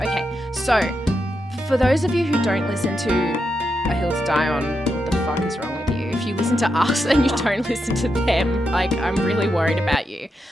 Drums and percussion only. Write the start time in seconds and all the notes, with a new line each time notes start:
0.31 high conga
0.57 high conga
0.82 high conga
1.07 high conga, low conga
1.33 high conga
1.58 high conga
1.83 high conga
2.08 high conga
2.33 high bongo, high conga
2.59 high conga
2.84 high bongo, high conga
3.09 high conga
3.35 high bongo, high conga
3.60 high conga
3.85 high bongo, low bongo, high conga
4.36 high bongo, high conga
4.61 high bongo, high conga
4.86 high bongo, high conga
5.12 high bongo, high conga, low conga
5.37 high bongo, high conga, low conga
5.63 high bongo, high conga
5.88 high bongo, low bongo, high conga
6.14 high conga
6.39 high bongo, high conga
6.64 high conga
6.89 high bongo, high conga
7.15 high conga
7.40 high bongo, high conga
7.66 high conga
7.90 high bongo, low bongo, high conga
8.15 high conga
8.40 high bongo, high conga
8.66 high bongo, high conga
8.91 high bongo, high conga
9.16 high bongo, high conga, low conga
9.42 high bongo, high conga
9.67 high bongo, high conga
9.92 high conga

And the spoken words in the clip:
Okay. So, for those of you who don't listen to A Hill to Die On, what the fuck is wrong with you? If you listen to us and you don't listen to them, like, I'm really worried about you.